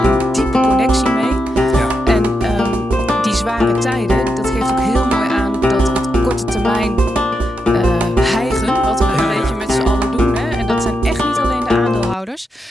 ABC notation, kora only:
X:1
M:12/8
L:1/16
Q:3/8=118
K:Cmix
V:1 name="Kora"
E z3 A6 D4 E6 D4- | D2 z2 g6 c4 d6 c4- | c2 z2 A6 D4 E6 D4- | D2 z2 g6 c4 d6 c4- |
c2 z2 A6 D4 E6 D4- | D2 z2 g6 z4 d6 c4 |]
V:2 name="Kora" clef=bass
C,4 z2 C4 z2 E4 z2 C,4 z2 | B,,4 z2 B,4 z2 D4 z2 B,,4 z2 | C,4 z2 C4 z2 E4 z2 C,4 z2 | B,,4 z2 B,4 z2 D4 z2 B,,4 z2 |
C,4 z2 C4 z2 E4 z2 C,4 z2 | B,,4 z2 B,4 z2 D4 z2 B,,4 z2 |]